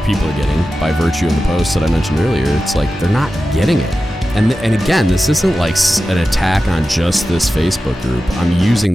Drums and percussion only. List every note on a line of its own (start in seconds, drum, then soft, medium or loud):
0.13 snare loud
0.13 ride loud
0.13 tambourine medium
0.43 kick medium
0.43 ride medium
0.72 ride loud
0.89 snare soft
1.01 ride medium
1.01 tambourine medium
1.29 snare loud
1.29 ride loud
1.29 tambourine loud
1.59 kick medium
1.59 ride medium
1.59 tambourine medium
1.87 kick loud
1.87 ride loud
1.87 tambourine medium
2.16 ride medium
2.16 tambourine medium
2.45 snare loud
2.45 ride loud
2.45 tambourine loud
2.76 kick loud
2.76 ride medium
3.04 ride loud
3.21 snare soft
3.33 ride medium
3.33 tambourine medium
3.62 snare loud
3.62 ride loud
3.62 tambourine loud
3.90 kick loud
3.90 ride medium
3.90 tambourine medium
4.21 kick loud
4.21 ride loud
4.21 tambourine medium
4.50 ride medium
4.50 tambourine medium
4.79 snare loud
4.79 ride loud
4.79 tambourine medium
5.09 kick medium
5.09 ride medium
5.38 ride loud
5.55 snare soft
5.67 ride medium
5.67 tambourine medium
5.96 snare loud
5.96 ride loud
5.96 tambourine loud
6.25 kick loud
6.25 ride loud
6.25 tambourine medium
6.55 kick loud
6.55 ride loud
6.55 tambourine medium
6.84 ride medium
6.84 tambourine medium
7.13 snare loud
7.13 ride loud
7.13 tambourine loud
7.44 kick loud
7.44 ride medium
7.72 ride loud
7.72 tambourine soft
8.01 ride medium
8.01 tambourine medium
8.30 snare medium
8.30 tambourine loud
8.59 snare loud
8.59 tambourine medium
8.76 snare loud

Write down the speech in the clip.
people are getting by virtue of the posts that I mentioned earlier. It's like they're not getting it. And and again, this isn't like an attack on just this Facebook group. I'm using